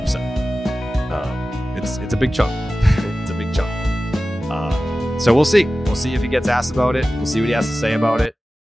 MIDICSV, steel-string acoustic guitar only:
0, 0, Header, 1, 2, 480
1, 0, Start_track
1, 0, Tempo, 579710
1, 64, Time_signature, 4, 2, 24, 8
1, 6837, End_track
2, 0, Start_track
2, 0, Title_t, "Steel-string acoustic guitar"
2, 0, Program_c, 0, 25
2, 64, Note_on_c, 0, 47, 68
2, 67, Note_on_c, 0, 54, 77
2, 69, Note_on_c, 0, 59, 75
2, 75, Note_on_c, 0, 63, 67
2, 76, Note_on_c, 0, 66, 86
2, 282, Note_off_c, 0, 66, 0
2, 292, Note_on_c, 0, 66, 44
2, 295, Note_off_c, 0, 63, 0
2, 299, Note_off_c, 0, 59, 0
2, 304, Note_off_c, 0, 47, 0
2, 305, Note_on_c, 0, 63, 37
2, 306, Note_off_c, 0, 54, 0
2, 309, Note_on_c, 0, 59, 38
2, 537, Note_off_c, 0, 63, 0
2, 538, Note_off_c, 0, 66, 0
2, 539, Note_off_c, 0, 59, 0
2, 543, Note_on_c, 0, 47, 83
2, 546, Note_on_c, 0, 54, 86
2, 547, Note_on_c, 0, 63, 86
2, 549, Note_on_c, 0, 59, 90
2, 553, Note_on_c, 0, 66, 90
2, 770, Note_off_c, 0, 66, 0
2, 779, Note_on_c, 0, 66, 57
2, 781, Note_off_c, 0, 63, 0
2, 784, Note_off_c, 0, 47, 0
2, 785, Note_off_c, 0, 54, 0
2, 787, Note_off_c, 0, 59, 0
2, 791, Note_on_c, 0, 63, 56
2, 802, Note_on_c, 0, 59, 50
2, 1017, Note_off_c, 0, 59, 0
2, 1020, Note_on_c, 0, 54, 60
2, 1022, Note_off_c, 0, 66, 0
2, 1027, Note_on_c, 0, 59, 60
2, 1028, Note_off_c, 0, 63, 0
2, 1037, Note_on_c, 0, 63, 60
2, 1038, Note_on_c, 0, 66, 64
2, 1244, Note_off_c, 0, 66, 0
2, 1254, Note_on_c, 0, 66, 56
2, 1258, Note_off_c, 0, 63, 0
2, 1262, Note_off_c, 0, 54, 0
2, 1266, Note_off_c, 0, 59, 0
2, 1268, Note_on_c, 0, 63, 47
2, 1275, Note_on_c, 0, 59, 47
2, 1500, Note_off_c, 0, 66, 0
2, 1502, Note_off_c, 0, 59, 0
2, 1507, Note_off_c, 0, 63, 0
2, 1509, Note_on_c, 0, 47, 76
2, 1510, Note_on_c, 0, 54, 70
2, 1512, Note_on_c, 0, 59, 76
2, 1515, Note_on_c, 0, 63, 89
2, 1519, Note_on_c, 0, 66, 79
2, 1737, Note_off_c, 0, 66, 0
2, 1747, Note_off_c, 0, 47, 0
2, 1747, Note_off_c, 0, 54, 0
2, 1747, Note_on_c, 0, 66, 55
2, 1748, Note_off_c, 0, 63, 0
2, 1749, Note_off_c, 0, 59, 0
2, 1758, Note_on_c, 0, 63, 46
2, 1769, Note_on_c, 0, 59, 43
2, 1983, Note_on_c, 0, 45, 64
2, 1986, Note_off_c, 0, 66, 0
2, 1987, Note_off_c, 0, 63, 0
2, 1988, Note_off_c, 0, 59, 0
2, 1990, Note_on_c, 0, 52, 71
2, 1991, Note_on_c, 0, 61, 86
2, 1992, Note_on_c, 0, 57, 75
2, 2000, Note_on_c, 0, 69, 84
2, 2210, Note_off_c, 0, 69, 0
2, 2220, Note_on_c, 0, 69, 47
2, 2224, Note_off_c, 0, 45, 0
2, 2224, Note_off_c, 0, 61, 0
2, 2228, Note_off_c, 0, 52, 0
2, 2228, Note_off_c, 0, 57, 0
2, 2233, Note_on_c, 0, 61, 39
2, 2240, Note_on_c, 0, 57, 37
2, 2459, Note_off_c, 0, 57, 0
2, 2462, Note_off_c, 0, 69, 0
2, 2465, Note_off_c, 0, 61, 0
2, 2465, Note_on_c, 0, 52, 56
2, 2469, Note_on_c, 0, 57, 58
2, 2475, Note_on_c, 0, 61, 64
2, 2476, Note_on_c, 0, 69, 59
2, 2690, Note_off_c, 0, 69, 0
2, 2700, Note_on_c, 0, 69, 56
2, 2702, Note_off_c, 0, 61, 0
2, 2705, Note_off_c, 0, 52, 0
2, 2707, Note_off_c, 0, 57, 0
2, 2712, Note_on_c, 0, 61, 44
2, 2719, Note_on_c, 0, 57, 46
2, 2932, Note_off_c, 0, 57, 0
2, 2932, Note_off_c, 0, 61, 0
2, 2935, Note_on_c, 0, 45, 70
2, 2942, Note_on_c, 0, 57, 73
2, 2942, Note_on_c, 0, 61, 79
2, 2943, Note_off_c, 0, 69, 0
2, 2943, Note_on_c, 0, 52, 72
2, 2952, Note_on_c, 0, 69, 80
2, 3161, Note_off_c, 0, 69, 0
2, 3171, Note_on_c, 0, 69, 54
2, 3173, Note_off_c, 0, 61, 0
2, 3180, Note_off_c, 0, 45, 0
2, 3180, Note_off_c, 0, 57, 0
2, 3183, Note_on_c, 0, 61, 47
2, 3184, Note_off_c, 0, 52, 0
2, 3190, Note_on_c, 0, 57, 43
2, 3415, Note_off_c, 0, 57, 0
2, 3418, Note_off_c, 0, 61, 0
2, 3418, Note_off_c, 0, 69, 0
2, 3419, Note_on_c, 0, 52, 50
2, 3425, Note_on_c, 0, 57, 54
2, 3428, Note_on_c, 0, 61, 63
2, 3435, Note_on_c, 0, 69, 54
2, 3649, Note_off_c, 0, 69, 0
2, 3656, Note_off_c, 0, 61, 0
2, 3658, Note_on_c, 0, 69, 47
2, 3662, Note_off_c, 0, 52, 0
2, 3665, Note_off_c, 0, 57, 0
2, 3666, Note_on_c, 0, 61, 46
2, 3676, Note_on_c, 0, 57, 40
2, 3889, Note_on_c, 0, 40, 83
2, 3897, Note_on_c, 0, 47, 72
2, 3898, Note_off_c, 0, 57, 0
2, 3898, Note_on_c, 0, 52, 82
2, 3899, Note_off_c, 0, 61, 0
2, 3901, Note_off_c, 0, 69, 0
2, 3901, Note_on_c, 0, 56, 75
2, 3902, Note_on_c, 0, 59, 86
2, 3905, Note_on_c, 0, 68, 78
2, 4124, Note_off_c, 0, 68, 0
2, 4131, Note_off_c, 0, 59, 0
2, 4134, Note_on_c, 0, 68, 46
2, 4136, Note_off_c, 0, 56, 0
2, 4137, Note_off_c, 0, 40, 0
2, 4141, Note_off_c, 0, 47, 0
2, 4141, Note_off_c, 0, 52, 0
2, 4141, Note_on_c, 0, 59, 44
2, 4146, Note_on_c, 0, 56, 40
2, 4155, Note_on_c, 0, 52, 38
2, 4365, Note_off_c, 0, 52, 0
2, 4374, Note_off_c, 0, 56, 0
2, 4375, Note_on_c, 0, 52, 71
2, 4378, Note_off_c, 0, 59, 0
2, 4379, Note_off_c, 0, 68, 0
2, 4384, Note_on_c, 0, 56, 71
2, 4388, Note_on_c, 0, 59, 62
2, 4397, Note_on_c, 0, 68, 74
2, 4611, Note_off_c, 0, 68, 0
2, 4617, Note_off_c, 0, 59, 0
2, 4620, Note_off_c, 0, 52, 0
2, 4621, Note_on_c, 0, 68, 69
2, 4624, Note_off_c, 0, 56, 0
2, 4627, Note_on_c, 0, 59, 52
2, 4633, Note_on_c, 0, 56, 58
2, 4635, Note_on_c, 0, 52, 50
2, 4841, Note_off_c, 0, 52, 0
2, 4843, Note_off_c, 0, 56, 0
2, 4846, Note_on_c, 0, 40, 83
2, 4847, Note_on_c, 0, 47, 83
2, 4848, Note_off_c, 0, 59, 0
2, 4849, Note_off_c, 0, 68, 0
2, 4851, Note_on_c, 0, 52, 90
2, 4853, Note_on_c, 0, 56, 93
2, 4858, Note_on_c, 0, 59, 100
2, 4859, Note_on_c, 0, 68, 94
2, 5081, Note_off_c, 0, 68, 0
2, 5091, Note_on_c, 0, 68, 62
2, 5093, Note_off_c, 0, 59, 0
2, 5095, Note_off_c, 0, 40, 0
2, 5096, Note_off_c, 0, 47, 0
2, 5096, Note_off_c, 0, 56, 0
2, 5098, Note_off_c, 0, 52, 0
2, 5103, Note_on_c, 0, 59, 57
2, 5105, Note_on_c, 0, 56, 48
2, 5111, Note_on_c, 0, 52, 49
2, 5331, Note_off_c, 0, 52, 0
2, 5338, Note_off_c, 0, 56, 0
2, 5338, Note_off_c, 0, 68, 0
2, 5341, Note_on_c, 0, 52, 64
2, 5343, Note_off_c, 0, 59, 0
2, 5348, Note_on_c, 0, 56, 68
2, 5354, Note_on_c, 0, 59, 61
2, 5357, Note_on_c, 0, 68, 65
2, 5564, Note_off_c, 0, 68, 0
2, 5574, Note_on_c, 0, 68, 55
2, 5577, Note_off_c, 0, 56, 0
2, 5578, Note_off_c, 0, 59, 0
2, 5582, Note_off_c, 0, 52, 0
2, 5587, Note_on_c, 0, 56, 52
2, 5588, Note_on_c, 0, 59, 52
2, 5595, Note_on_c, 0, 52, 51
2, 5810, Note_off_c, 0, 52, 0
2, 5812, Note_off_c, 0, 56, 0
2, 5813, Note_on_c, 0, 50, 75
2, 5816, Note_on_c, 0, 57, 81
2, 5819, Note_off_c, 0, 68, 0
2, 5822, Note_off_c, 0, 59, 0
2, 5825, Note_on_c, 0, 62, 76
2, 5826, Note_on_c, 0, 66, 95
2, 6052, Note_off_c, 0, 66, 0
2, 6058, Note_off_c, 0, 50, 0
2, 6058, Note_off_c, 0, 62, 0
2, 6059, Note_off_c, 0, 57, 0
2, 6062, Note_on_c, 0, 66, 48
2, 6068, Note_on_c, 0, 62, 43
2, 6073, Note_on_c, 0, 57, 39
2, 6291, Note_off_c, 0, 57, 0
2, 6295, Note_off_c, 0, 62, 0
2, 6298, Note_on_c, 0, 50, 65
2, 6301, Note_on_c, 0, 57, 64
2, 6302, Note_off_c, 0, 66, 0
2, 6305, Note_on_c, 0, 62, 60
2, 6312, Note_on_c, 0, 66, 66
2, 6533, Note_off_c, 0, 66, 0
2, 6540, Note_off_c, 0, 50, 0
2, 6542, Note_off_c, 0, 57, 0
2, 6543, Note_on_c, 0, 66, 54
2, 6544, Note_off_c, 0, 62, 0
2, 6552, Note_on_c, 0, 62, 47
2, 6559, Note_on_c, 0, 57, 43
2, 6779, Note_off_c, 0, 57, 0
2, 6782, Note_off_c, 0, 66, 0
2, 6787, Note_off_c, 0, 62, 0
2, 6787, Note_on_c, 0, 50, 71
2, 6789, Note_on_c, 0, 57, 82
2, 6795, Note_on_c, 0, 62, 77
2, 6799, Note_on_c, 0, 66, 80
2, 6837, Note_off_c, 0, 50, 0
2, 6837, Note_off_c, 0, 57, 0
2, 6837, Note_off_c, 0, 62, 0
2, 6837, Note_off_c, 0, 66, 0
2, 6837, End_track
0, 0, End_of_file